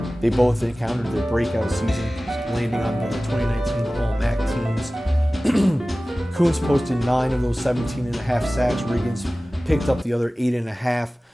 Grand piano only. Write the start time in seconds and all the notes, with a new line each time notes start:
1.04 F#3 A3 C4 E4
1.16 A4 D5
1.61 F#3 A3 C4 E4 G4 B4
1.71 A4 C5
1.89 C5 E5
2.28 D5 F#5
2.73 F#3 A3 C4 E4 D5 F#5
3.02 C5 E5
3.29 B4 D5
3.41 G4 B4
3.57 B4 D5
3.79 G#4
3.85 F4 A4
3.95 G4 B4
4.11 C5 E5
4.22 B4 D5
4.38 G3 B3 C4 E4 G4 B4
4.47 A4 C5
4.65 C5 E5
4.93 D5 F#5
5.52 G2 F3 A3 B3 D4
5.80 F4
5.92 G4
6.08 A#4
6.19 B4
6.36 C5
6.47 A4
6.61 F3 A3 B3 D4 G4
6.74 F4
6.91 F#4
7.02 G4
7.19 A4
7.31 B4
7.76 E3 G3 A#3 D4
8.32 D#5
8.41 E3 G3 A#3 D4 E5
8.60 C5
8.68 E3 G3 A#3 D4 G4
8.90 E4
9.00 F4
9.70 F3 A3 B3 D4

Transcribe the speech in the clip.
They both encountered their breakout seasons, landing on the 2019 All MAC teams. Koonce posted nine of those 17 and a half sacks. Riggins picked up the other eight and a half.